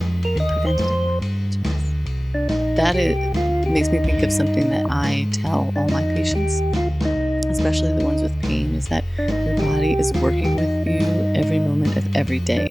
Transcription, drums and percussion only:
0.23 ride medium
0.37 ride medium
0.79 snare medium
0.79 hi-hat pedal medium
0.79 ride medium
1.22 ride medium
1.64 snare medium
1.64 hi-hat pedal medium
1.64 ride medium
2.06 ride medium
2.49 snare medium
2.49 hi-hat pedal soft
2.49 ride medium
2.76 ride soft
2.92 ride medium
3.34 snare medium
3.34 hi-hat pedal medium
3.34 ride medium
3.62 ride soft
3.76 ride medium
4.04 kick medium
4.04 crash medium
4.19 hi-hat pedal soft
4.46 ride soft
4.61 ride medium
5.03 snare medium
5.03 hi-hat pedal medium
5.03 ride medium
5.32 ride soft
5.46 ride medium
5.88 snare medium
5.88 hi-hat pedal medium
5.88 ride medium
6.16 ride soft
6.31 ride medium
6.73 snare medium
6.73 hi-hat pedal medium
6.73 ride medium
7.00 snare medium
7.00 ride medium
7.58 snare medium
7.58 hi-hat pedal soft
7.58 ride medium
8.00 ride medium
8.43 snare medium
8.43 hi-hat pedal medium
8.43 ride medium
8.86 ride medium
9.28 snare medium
9.28 hi-hat pedal medium
9.28 ride medium
9.57 snare medium
9.57 ride medium
10.14 snare medium
10.14 hi-hat pedal medium
10.14 ride medium
10.43 snare soft
10.58 ride medium
11.00 snare medium
11.00 hi-hat pedal medium
11.00 ride medium
11.42 ride medium
11.85 snare medium
11.85 hi-hat pedal medium
11.85 ride medium
12.12 ride soft
12.28 ride medium

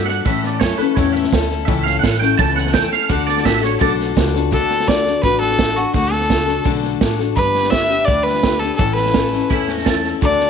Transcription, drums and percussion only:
0.08 snare soft
0.26 kick loud
0.26 snare soft
0.44 snare soft
0.61 kick medium
0.61 snare loud
0.61 hi-hat pedal medium
0.79 snare soft
0.97 kick loud
0.97 snare soft
1.15 snare soft
1.24 snare soft
1.33 kick medium
1.33 snare loud
1.33 hi-hat pedal medium
1.51 snare soft
1.68 kick loud
1.68 snare soft
1.86 snare soft
2.04 kick medium
2.04 snare loud
2.04 hi-hat pedal medium
2.22 snare soft
2.39 kick loud
2.39 snare soft
2.57 snare soft
2.66 snare soft
2.74 kick medium
2.74 snare loud
2.74 hi-hat pedal medium
2.92 snare soft
3.09 kick loud
3.09 snare soft
3.28 snare soft
3.37 snare soft
3.46 kick medium
3.46 snare loud
3.46 hi-hat pedal medium
3.63 snare soft
3.81 kick loud
3.81 snare soft
4.00 snare soft
4.17 kick medium
4.17 snare loud
4.17 hi-hat pedal medium
4.35 snare soft
4.52 kick loud
4.52 snare soft
4.71 snare soft
4.80 snare soft
4.88 kick medium
4.88 snare loud
4.88 hi-hat pedal medium
5.06 snare soft
5.23 kick loud
5.23 snare soft
5.42 snare soft
5.50 snare soft
5.59 kick medium
5.59 snare loud
5.59 hi-hat pedal medium
5.77 snare soft
5.94 kick loud
5.94 snare soft
6.12 snare soft
6.21 snare soft
6.30 kick medium
6.30 snare loud
6.30 hi-hat pedal medium
6.47 snare soft
6.65 kick loud
6.65 snare soft
6.83 snare soft
7.01 kick medium
7.01 snare loud
7.01 hi-hat pedal medium
7.19 snare soft
7.36 kick loud
7.36 snare soft
7.54 snare soft
7.63 snare soft
7.72 kick medium
7.72 snare loud
7.72 hi-hat pedal medium
7.90 snare soft
8.08 kick loud
8.08 snare soft
8.26 snare soft
8.35 snare soft
8.43 kick medium
8.43 snare loud
8.43 hi-hat pedal medium
8.61 snare soft
8.79 kick loud
8.79 snare soft
8.97 snare soft
9.05 snare soft
9.14 kick medium
9.14 snare loud
9.14 hi-hat pedal medium
9.33 snare soft
9.50 kick loud
9.50 snare soft
9.68 snare soft
9.77 snare soft
9.86 kick medium
9.86 snare loud
9.86 hi-hat pedal medium
10.04 snare soft
10.22 kick loud
10.22 snare soft
10.40 snare soft

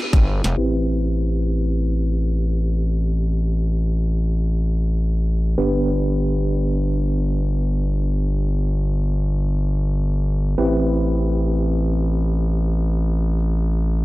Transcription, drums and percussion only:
0.13 kick loud
0.13 closed hi-hat soft
0.44 snare soft
0.44 closed hi-hat medium
0.89 shaker medium
2.14 shaker medium
5.89 shaker medium
7.14 shaker medium
8.39 shaker medium
9.64 shaker medium
10.89 shaker medium
12.14 shaker medium
13.39 shaker medium

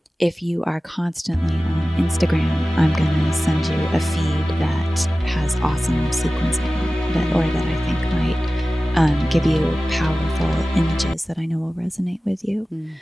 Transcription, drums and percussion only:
1.33 closed hi-hat medium
1.46 closed hi-hat soft
1.70 closed hi-hat soft
1.82 closed hi-hat medium
2.19 closed hi-hat soft
2.30 closed hi-hat medium
2.67 closed hi-hat soft
2.79 closed hi-hat medium
3.15 closed hi-hat soft
3.27 closed hi-hat medium
3.40 closed hi-hat soft
3.64 closed hi-hat soft
3.75 closed hi-hat medium
4.12 closed hi-hat soft
4.24 closed hi-hat medium
4.61 closed hi-hat soft
4.72 closed hi-hat medium
5.09 closed hi-hat soft
5.20 closed hi-hat medium
5.33 closed hi-hat soft
5.57 closed hi-hat soft
5.69 closed hi-hat medium
6.06 closed hi-hat soft
6.17 closed hi-hat medium
6.54 closed hi-hat soft
6.66 closed hi-hat medium
7.03 closed hi-hat soft
7.14 closed hi-hat medium
7.27 closed hi-hat soft
7.51 closed hi-hat soft
7.62 closed hi-hat medium
7.99 closed hi-hat soft
8.11 closed hi-hat medium
8.48 closed hi-hat soft
8.59 closed hi-hat medium
8.96 closed hi-hat soft
9.07 closed hi-hat medium
9.20 closed hi-hat soft
9.44 closed hi-hat soft
9.56 closed hi-hat medium
9.93 closed hi-hat soft
10.04 closed hi-hat medium
10.41 closed hi-hat soft
10.53 closed hi-hat medium
10.90 closed hi-hat soft
11.01 closed hi-hat medium

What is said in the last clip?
if you are constantly on Instagram, I'm going to send you a feed that has awesome sequencing that, or that I think might um, give you powerful images that I know will resonate with you.